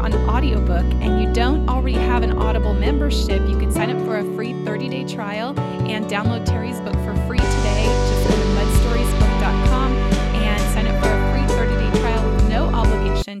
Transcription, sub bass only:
0.11 B1
1.02 B1
2.38 B1
3.30 C2
7.38 G1
8.29 G1
10.56 F#1
11.01 G1
11.93 G1

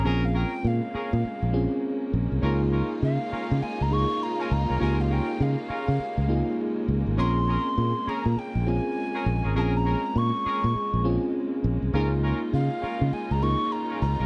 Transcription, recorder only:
0.07 G#5
0.25 F5
0.36 G5
0.67 F5
3.04 F5
3.62 G#5
3.82 A#5
3.93 C#6
4.23 A#5
4.41 G#5
4.52 A#5
4.82 G#5
5.01 F5
5.12 G5
5.42 F5
7.19 C6
8.09 A#5
8.39 G5
8.68 G#5
9.57 G#5 A5
9.77 A#5
10.18 C#6
12.54 F5
13.13 G#5
13.31 A#5
13.43 C#6
13.72 A#5
14.01 A#5

